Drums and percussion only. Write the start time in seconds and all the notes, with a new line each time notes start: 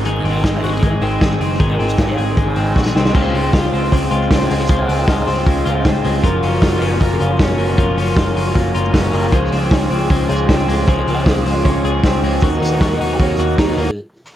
0.05 closed hi-hat
0.25 open hi-hat
0.44 kick, snare, closed hi-hat
0.64 open hi-hat
0.83 kick, closed hi-hat
1.02 open hi-hat
1.21 kick, snare, closed hi-hat
1.41 open hi-hat
1.60 kick, closed hi-hat
1.80 open hi-hat
1.98 kick, snare, closed hi-hat
2.18 open hi-hat
2.37 kick, closed hi-hat
2.56 open hi-hat
2.76 kick, snare
2.86 snare
2.96 snare
3.06 snare
3.15 kick, crash
3.34 hi-hat pedal, open hi-hat
3.53 kick, snare, hi-hat pedal, open hi-hat
3.73 hi-hat pedal, open hi-hat
3.92 kick, hi-hat pedal, open hi-hat
4.11 hi-hat pedal, open hi-hat
4.31 kick, snare, hi-hat pedal, open hi-hat
4.50 hi-hat pedal, open hi-hat
4.69 kick, hi-hat pedal, open hi-hat
4.89 hi-hat pedal, open hi-hat
5.08 kick, snare, hi-hat pedal, open hi-hat
5.27 hi-hat pedal, open hi-hat
5.46 kick, hi-hat pedal, open hi-hat
5.65 hi-hat pedal, open hi-hat
5.85 kick, snare, hi-hat pedal, open hi-hat
6.04 hi-hat pedal, open hi-hat
6.24 kick, hi-hat pedal, open hi-hat
6.43 hi-hat pedal, open hi-hat
6.62 kick, snare, hi-hat pedal, open hi-hat
6.81 hi-hat pedal, open hi-hat
7.01 kick, hi-hat pedal, open hi-hat
7.20 hi-hat pedal, open hi-hat
7.39 kick, snare, hi-hat pedal, open hi-hat
7.59 hi-hat pedal, open hi-hat
7.78 kick, hi-hat pedal, open hi-hat
7.97 hi-hat pedal, open hi-hat
8.17 kick, snare, hi-hat pedal, open hi-hat
8.36 hi-hat pedal, open hi-hat
8.55 kick, hi-hat pedal, open hi-hat
8.74 hi-hat pedal, open hi-hat
8.94 kick, snare, hi-hat pedal, open hi-hat
9.13 hi-hat pedal, open hi-hat
9.32 kick, hi-hat pedal, open hi-hat
9.52 hi-hat pedal, open hi-hat
9.71 kick, snare, hi-hat pedal, open hi-hat
9.91 hi-hat pedal, open hi-hat
10.10 kick, hi-hat pedal, open hi-hat
10.29 hi-hat pedal, open hi-hat
10.49 kick, snare, hi-hat pedal, open hi-hat
10.69 hi-hat pedal, open hi-hat
10.88 kick, hi-hat pedal, open hi-hat
11.07 hi-hat pedal, open hi-hat
11.26 kick, snare, hi-hat pedal, open hi-hat
11.46 hi-hat pedal, open hi-hat
11.65 kick, hi-hat pedal, open hi-hat
11.84 hi-hat pedal, open hi-hat
12.04 kick, snare, hi-hat pedal, open hi-hat
12.24 hi-hat pedal, open hi-hat
12.42 kick, hi-hat pedal, open hi-hat
12.62 hi-hat pedal, open hi-hat
12.81 kick, snare, hi-hat pedal, open hi-hat
13.01 hi-hat pedal, open hi-hat
13.20 kick, hi-hat pedal, open hi-hat
13.38 hi-hat pedal, open hi-hat
13.58 kick, snare, hi-hat pedal, open hi-hat
13.78 hi-hat pedal, open hi-hat